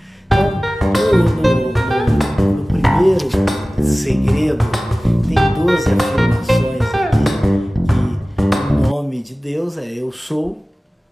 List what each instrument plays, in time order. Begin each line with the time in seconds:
0.31 fingered electric bass G1, tenor saxophone G4, cajon bass
0.50 cajon slap
0.63 tenor saxophone A#4, muted fingered electric bass stroke, cajon slap
0.81 fingered electric bass G2, cajon bass, cajon slap
0.95 tenor saxophone C5, muted fingered electric bass stroke, cajon slap, tambourine
1.12 fingered electric bass A#1, tenor saxophone A#4
1.26 cajon bass
1.44 fingered electric bass A#1, tenor saxophone C5
1.58 cajon slap
1.75 tenor saxophone A#4, cajon bass
1.89 tenor saxophone G4, muted fingered electric bass stroke, cajon slap
2.07 fingered electric bass D2, cajon bass, cajon slap
2.21 cajon slap, tambourine
2.38 fingered electric bass G2, cajon bass, cajon slap
2.70 fingered electric bass F1
2.84 fingered electric bass G1, cajon bass
3.02 cajon slap
3.15 muted fingered electric bass stroke, cajon slap
3.34 fingered electric bass G2, cajon bass, cajon slap
3.47 cajon slap, tambourine
3.65 muted fingered electric bass stroke
3.78 fingered electric bass D2, cajon slap
4.10 fingered electric bass C2, cajon slap
4.28 cajon bass
4.42 cajon slap
4.60 cajon bass
4.74 cajon slap, tambourine
4.91 cajon bass, cajon slap
5.05 fingered electric bass A#1
5.23 fingered electric bass F1
5.36 fingered electric bass G1, tenor saxophone G4, cajon bass
5.55 cajon slap
5.68 tenor saxophone A#4, muted fingered electric bass stroke, cajon slap
5.86 fingered electric bass G2, cajon bass, cajon slap
5.99 tenor saxophone C5, muted fingered electric bass stroke, cajon slap, tambourine
6.18 fingered electric bass A#1, tenor saxophone A#4
6.31 cajon bass
6.49 fingered electric bass A#1, tenor saxophone C5
6.63 cajon slap
6.80 tenor saxophone A#4, cajon bass
6.94 tenor saxophone G4, muted fingered electric bass stroke, cajon slap
7.12 fingered electric bass D2, cajon bass, cajon slap
7.26 cajon slap, tambourine
7.43 fingered electric bass G2, cajon bass, cajon slap
7.76 fingered electric bass F1
7.89 fingered electric bass G1, cajon bass
8.07 cajon slap
8.21 muted fingered electric bass stroke, cajon slap
8.38 fingered electric bass G2, cajon bass, cajon slap
8.52 muted fingered electric bass stroke, cajon slap, tambourine
8.70 fingered electric bass D2
8.84 cajon bass